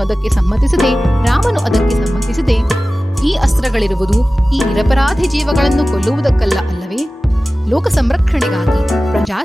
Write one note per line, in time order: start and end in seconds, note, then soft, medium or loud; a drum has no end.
0.00 0.29 G1 medium
0.00 0.73 G3 medium
0.00 0.75 B3 medium
0.00 0.76 F#4 medium
0.00 0.78 A4 medium
0.32 1.02 F1 loud
0.32 kick medium
0.32 closed hi-hat medium
0.57 kick medium
0.78 1.74 F3 medium
0.78 1.74 A#3 medium
0.78 1.75 C4 medium
0.78 cross-stick loud
0.78 closed hi-hat medium
0.82 1.76 A4 medium
1.05 1.72 G2 loud
1.05 kick medium
1.27 kick medium
1.27 closed hi-hat medium
1.43 closed hi-hat medium
1.59 closed hi-hat medium
1.71 4.54 E3 medium
1.71 4.56 A3 medium
1.71 kick medium
1.71 closed hi-hat medium
1.75 2.45 F#1 loud
1.75 4.57 B3 medium
1.80 4.59 G#4 medium
1.90 closed hi-hat soft
2.06 closed hi-hat soft
2.22 closed hi-hat medium
2.48 2.69 C#2 loud
2.48 kick medium
2.70 3.16 F#2 loud
2.70 cross-stick loud
2.70 closed hi-hat medium
3.17 3.42 F#1 loud
3.17 closed hi-hat medium
3.43 3.93 F#1 loud
3.43 kick loud
3.65 closed hi-hat medium
3.91 4.12 G#1 medium
4.13 4.83 F#1 loud
4.13 kick medium
4.13 closed hi-hat medium
4.38 kick medium
4.59 5.50 E3 medium
4.59 5.55 A3 medium
4.59 5.53 B3 medium
4.59 cross-stick loud
4.59 closed hi-hat medium
4.63 5.57 G#4 medium
4.86 5.53 A1 loud
4.86 kick medium
5.08 closed hi-hat medium
5.24 closed hi-hat medium
5.40 closed hi-hat medium
5.52 8.83 E3 medium
5.52 8.37 B3 medium
5.52 kick medium
5.52 closed hi-hat medium
5.56 6.05 D2 loud
5.56 8.38 D4 medium
5.61 8.40 F#4 medium
5.71 closed hi-hat soft
5.87 closed hi-hat soft
6.03 6.28 A2 loud
6.03 closed hi-hat medium
6.29 6.75 D2 loud
6.29 kick medium
6.51 cross-stick loud
6.51 closed hi-hat medium
6.98 closed hi-hat medium
7.24 7.73 D2 loud
7.24 kick medium
7.46 closed hi-hat medium
7.72 7.93 F#2 medium
7.94 8.43 D2 loud
7.94 kick medium
7.94 closed hi-hat medium
8.19 kick medium
8.41 8.66 A2 medium
8.41 8.66 D4 medium
8.41 8.66 B4 medium
8.41 cross-stick loud
8.41 closed hi-hat medium
8.67 9.25 D2 medium
8.67 8.88 C#4 medium
8.67 8.88 A4 medium
8.67 kick medium
8.88 9.14 A3 medium
8.88 9.13 F#4 medium
8.88 closed hi-hat medium
9.15 9.25 G#3 medium
9.15 9.25 E4 medium